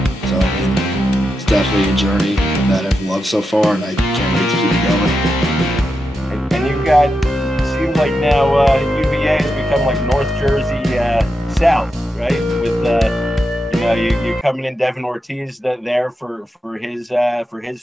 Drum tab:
RD |x-x-x-x-x-x-x-x-|x-x-x-x---------|----------------|----------------|
HH |----------------|----------------|o-o-o-o-o-o-o-o-|o-o-o-o-o-o-o-o-|
SD |--o-o-------o--o|----o---oooooooo|----o-------o---|----o--o----o---|
BD |o-o-----o----o--|o-----o---------|o-------o-o---o-|o-o-----o-o---o-|

RD |----------------|
HH |o-o-o-o-o-o-o-o-|
SD |----oo-o----o---|
BD |o-------o-o---o-|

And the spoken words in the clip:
so i mean it's definitely a journey that I've loved so far, and I can't wait to keep it going. And, and you've got seems like now uh, UVA has become like North Jersey uh, South, right? With uh, you know you, you're coming in Devin Ortiz there for for his uh, for his